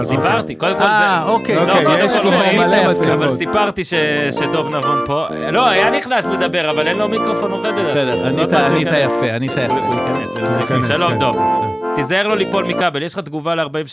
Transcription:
Already playing: tuba D#2, mandolin G4
0.16 accordion G3 A#3 D#4
0.62 accordion G3 A#3 D#4
1.10 tuba C2, mandolin A#4
1.35 mandolin C5
1.58 accordion G3 C4 E4, mandolin A#4
1.82 mandolin G4
2.05 accordion G3 C4 E4, mandolin F4
2.29 mandolin E4
2.53 tuba F2, mandolin A4
2.98 accordion A3 C4 F4
3.45 accordion A3 C4 F4
3.91 tuba A#1, mandolin A#4
4.17 mandolin C5
4.37 accordion A#3 D4 F4, mandolin A#4
4.72 mandolin C5
4.82 accordion A#3 D4 F4, mandolin D5
5.28 tuba D#2
5.75 accordion A#3 D#4 G4
6.22 tuba F2, accordion A3 C4 F4
6.70 tuba A#1, mandolin A#4
6.93 mandolin C5
7.16 accordion A#3 D4 F4, mandolin D5
7.42 mandolin A#4
7.65 accordion A#3 D4 F4, mandolin G4
7.88 mandolin A4
8.12 tuba F2, mandolin A#4
8.57 accordion A#3 D4 F4
9.02 accordion A#3 D4 F4
9.48 tuba F1, mandolin F4
9.70 mandolin A4
9.92 accordion A3 C4 F4, mandolin D5
10.15 mandolin C5
10.36 mandolin C5
10.41 accordion A3 C4 F4
10.61 mandolin D5
10.84 tuba C2, mandolin C5
11.10 mandolin A4
11.33 accordion A3 C4 F4, mandolin A4
11.82 accordion A3 C4 F4
12.29 tuba A#1, mandolin A#4
12.53 mandolin C5
12.72 mandolin D5
12.77 accordion A#3 D4 F4

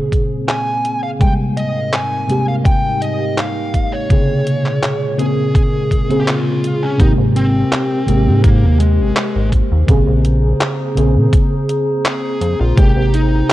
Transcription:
Already playing: ambient pad A#2 G#3 C5, fm electric piano C#3 A#3 C4 G#4
0.12 kick, closed hi-hat
0.48 lead electric guitar G#5, clap, closed hi-hat
0.85 closed hi-hat
1.03 lead electric guitar F5
1.19 ambient pad G#2 C4 D#4 A#4, fm electric piano C3 G3 G#3 A#3, lead electric guitar G5, kick, closed hi-hat
1.57 lead electric guitar D#5, closed hi-hat
1.93 lead electric guitar G#5, clap, closed hi-hat
2.28 fm electric piano C3 G#3 A#3 G4, closed hi-hat
2.48 lead electric guitar F5
2.65 lead electric guitar G5, kick, closed hi-hat
3.02 lead electric guitar D#5, closed hi-hat
3.37 lead electric guitar F5, clap, closed hi-hat
3.74 kick, closed hi-hat
3.93 lead electric guitar C#5
4.09 ambient pad A#2 G#3 A#4, fm electric piano C3 C#3 A#3 G#4, kick, closed hi-hat
4.47 closed hi-hat
4.66 clap
4.83 clap, closed hi-hat
5.18 fm electric piano C#3 A#3 C4 G#4, lead electric guitar G#4, closed hi-hat
5.55 lead electric guitar G#4, kick, closed hi-hat
5.91 kick, closed hi-hat
6.08 fm electric piano C#3 A#3 C4 G#4, closed hi-hat
6.20 lead electric guitar G4
6.28 lead electric guitar F4, clap, closed hi-hat
6.64 closed hi-hat
6.83 lead electric guitar C#4
6.98 analog synth bass G#1, fm electric piano C3 G#3 A#3 G4, lead electric guitar D#4, ambient pad G4 A#4 C5, kick, closed hi-hat
7.18 analog synth bass G#1
7.36 lead electric guitar C4, closed hi-hat
7.72 clap, closed hi-hat
8.06 analog synth bass G#1, fm electric piano C3 G#3 A#3 G4, closed hi-hat
8.27 analog synth bass G#2
8.44 lead electric guitar A#3, kick, closed hi-hat
8.63 analog synth bass D#2
8.80 lead electric guitar G#3, closed hi-hat
8.99 analog synth bass G#1
9.16 clap, closed hi-hat
9.35 analog synth bass G#1
9.52 kick, closed hi-hat
9.72 analog synth bass D#2
9.87 analog synth bass A#1, fm electric piano C#3 A#3 C4 G#4, ambient pad G#4 C5 A#5, kick, closed hi-hat
10.07 analog synth bass A#1
10.25 closed hi-hat
10.61 clap, closed hi-hat
10.95 analog synth bass A#1, fm electric piano C#3 A#3 C4 G#4, closed hi-hat
11.16 analog synth bass A#2
11.33 kick, closed hi-hat
11.69 closed hi-hat
12.05 lead electric guitar G#4, clap, closed hi-hat
12.41 analog synth bass F2, closed hi-hat
12.60 analog synth bass A#1, lead electric guitar F4
12.76 analog synth bass G#1, fm electric piano C3 G#3 A#3 G4, ambient pad G#3 G5, lead electric guitar G4, kick, closed hi-hat
12.96 analog synth bass G#1
13.14 lead electric guitar D#4, closed hi-hat

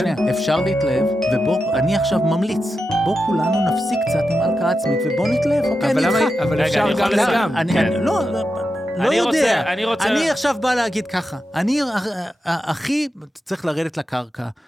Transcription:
0.17 grand piano G#3 A3 E4 F#4, vibraphone D#5
0.56 grand piano C#2, vibraphone C#5
0.81 vibraphone C#5
0.95 grand piano G#3 A3 E4 F#4
1.22 vibraphone D#5
1.33 grand piano G#3 A3 E4 F#4
1.61 vibraphone E5
1.72 grand piano C#2
2.10 grand piano G#3 A3 E4 F#4
2.49 grand piano G#3 A3 E4 F#4
2.78 vibraphone F#5
2.89 grand piano A1, vibraphone G5
3.16 vibraphone A5
3.27 grand piano A3 B3 C4 G4
3.44 vibraphone E5
3.53 vibraphone F#5
3.66 grand piano A3 B3 C4 G4
3.93 vibraphone E5
4.06 grand piano E1, vibraphone D5
4.30 vibraphone E5
4.44 grand piano A3 B3 C4 G4
4.83 grand piano A3 B3 C4 G4, vibraphone B4
5.10 vibraphone C5
5.23 grand piano E1, vibraphone D5
5.62 grand piano A3 B3 C4 G4, vibraphone C5
6.02 grand piano A3 B3 C4 G4, vibraphone B4
6.30 vibraphone C5
6.42 grand piano E1 E2
6.84 grand piano A3 B3 C4 G4
7.26 grand piano A3 B3 C4 G4
7.70 grand piano F#2 F#3 G#3 A3 E4, vibraphone C#5
8.19 grand piano B4
8.26 grand piano D#5
8.33 grand piano F#5
8.43 grand piano A5
8.53 grand piano C#6
8.64 grand piano E6
8.75 grand piano G#6
8.88 grand piano B6

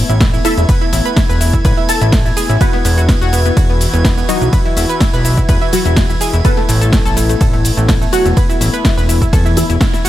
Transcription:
Already playing: analog synth pad A3 B3 E4, synth texture G#6
0.09 analog synth bass A1, synth arpeggio sound E4, closed hi-hat, shaker
0.20 synth arpeggio sound E4, kick, snare, closed hi-hat, ride, shaker
0.34 synth arpeggio sound E4, closed hi-hat, shaker
0.45 synth pluck E4 E5, synth arpeggio sound A4, open hi-hat, shaker
0.58 analog synth bass E1, synth arpeggio sound E4, closed hi-hat, shaker
0.69 synth arpeggio sound B4, kick, closed hi-hat, ride, shaker
0.81 synth arpeggio sound E4, closed hi-hat
0.93 analog synth bass A1, synth arpeggio sound E4, open hi-hat, shaker
1.05 synth arpeggio sound B4, closed hi-hat, shaker
1.16 synth arpeggio sound E4, kick, snare, closed hi-hat, ride, shaker
1.29 analog synth bass E1, synth arpeggio sound B4, closed hi-hat, shaker
1.41 synth arpeggio sound E4, open hi-hat, shaker
1.53 synth arpeggio sound E4, kick, closed hi-hat, shaker
1.65 analog synth bass A1, synth arpeggio sound B4, kick, closed hi-hat, ride, shaker
1.77 synth arpeggio sound E4, closed hi-hat
1.89 synth pluck A4 A5, open hi-hat, shaker
2.01 analog synth bass A1, synth arpeggio sound E4, closed hi-hat, shaker
2.12 synth arpeggio sound E4, kick, snare, closed hi-hat, ride, shaker
2.25 synth arpeggio sound E4, closed hi-hat, shaker
2.37 synth arpeggio sound G#4, open hi-hat, shaker
2.50 analog synth bass A1, synth arpeggio sound E4, closed hi-hat, shaker
2.61 analog synth pad E3 F#4 B4, synth pluck B3 B4, synth arpeggio sound F#4, kick, closed hi-hat, ride, shaker
2.73 synth arpeggio sound B3, snare, closed hi-hat
2.85 analog synth bass E1, synth arpeggio sound B3, open hi-hat, shaker
2.98 synth arpeggio sound F#4, closed hi-hat, shaker
3.09 synth arpeggio sound B3, kick, snare, closed hi-hat, ride, shaker
3.21 analog synth bass E1, synth arpeggio sound F#4, closed hi-hat, shaker
3.33 synth arpeggio sound B3, open hi-hat, shaker
3.46 synth arpeggio sound B3, closed hi-hat, shaker
3.57 analog synth bass E1, synth arpeggio sound F#4, kick, closed hi-hat, ride, shaker
3.70 synth arpeggio sound B3, closed hi-hat
3.81 open hi-hat, shaker
3.94 analog synth bass E1, synth arpeggio sound B3, closed hi-hat, shaker
4.05 synth arpeggio sound B3, kick, snare, closed hi-hat, ride, shaker
4.18 synth arpeggio sound B3, closed hi-hat, shaker
4.29 synth pluck F#3 F#4, synth arpeggio sound D#4, open hi-hat, shaker
4.41 analog synth bass B1, synth arpeggio sound B3, closed hi-hat, shaker
4.53 synth arpeggio sound B4, kick, closed hi-hat, ride, shaker
4.65 synth arpeggio sound E4, closed hi-hat
4.77 analog synth bass E1, synth arpeggio sound E4, open hi-hat, shaker
4.89 synth arpeggio sound B4, closed hi-hat, shaker
5.00 synth arpeggio sound E4, kick, snare, closed hi-hat, ride, shaker
5.13 analog synth bass B1, synth arpeggio sound B4, closed hi-hat, shaker
5.25 synth arpeggio sound E4, open hi-hat, shaker
5.37 synth arpeggio sound E4, kick, closed hi-hat, shaker
5.49 analog synth bass E1, synth arpeggio sound B4, kick, closed hi-hat, ride, shaker
5.61 synth arpeggio sound E4, closed hi-hat
5.73 synth pluck F#3 F#4, open hi-hat, shaker
5.86 analog synth bass E1, synth arpeggio sound E4, closed hi-hat, shaker
5.96 synth arpeggio sound E4, kick, snare, closed hi-hat, ride, shaker
6.10 synth arpeggio sound E4, closed hi-hat, shaker
6.21 synth arpeggio sound G#4, open hi-hat, shaker
6.33 analog synth bass E1, synth arpeggio sound E4, closed hi-hat, shaker
6.45 analog synth pad A3 B3, synth pluck B3 B4, synth arpeggio sound A4, kick, closed hi-hat, ride, shaker
6.57 synth arpeggio sound A3, snare, closed hi-hat
6.69 analog synth bass A1, synth arpeggio sound A3, open hi-hat, shaker
6.81 synth arpeggio sound A4, closed hi-hat, shaker
6.93 synth arpeggio sound A3, kick, snare, closed hi-hat, ride, shaker
7.05 analog synth bass A1, synth arpeggio sound A4, closed hi-hat, shaker
7.17 synth arpeggio sound A3, open hi-hat, shaker
7.29 synth arpeggio sound A3, closed hi-hat, shaker
7.41 analog synth bass A1, synth arpeggio sound A4, kick, closed hi-hat, ride, shaker
7.53 synth arpeggio sound A3, closed hi-hat
7.65 open hi-hat, shaker
7.77 analog synth bass A1, synth arpeggio sound A3, closed hi-hat, shaker
7.88 synth arpeggio sound A3, kick, snare, closed hi-hat, ride, shaker
8.02 synth arpeggio sound A3, closed hi-hat, shaker
8.13 synth pluck F#3 F#4, synth arpeggio sound F#4, open hi-hat, shaker
8.25 analog synth bass E1, synth arpeggio sound A3, closed hi-hat, shaker
8.37 synth arpeggio sound B4, kick, closed hi-hat, ride, shaker
8.49 synth arpeggio sound E4, closed hi-hat, shaker
8.61 analog synth bass A1, synth arpeggio sound E4, open hi-hat, shaker
8.74 synth arpeggio sound B4, closed hi-hat, shaker
8.85 synth arpeggio sound E4, kick, snare, closed hi-hat, ride, shaker
8.97 analog synth bass E1, synth arpeggio sound B4, closed hi-hat, shaker
9.09 synth arpeggio sound E4, open hi-hat, shaker
9.22 synth arpeggio sound E4, kick, closed hi-hat, shaker
9.33 analog synth bass E2, synth arpeggio sound A4, kick, closed hi-hat, ride, shaker
9.46 synth arpeggio sound E4, closed hi-hat, shaker
9.57 synth pluck E3 E4, open hi-hat, shaker
9.69 analog synth bass E1, synth arpeggio sound E4, closed hi-hat, shaker
9.81 synth arpeggio sound E4, kick, snare, closed hi-hat, ride, shaker
9.93 synth arpeggio sound E4, snare, closed hi-hat, shaker
10.05 synth arpeggio sound F#4, open hi-hat, shaker

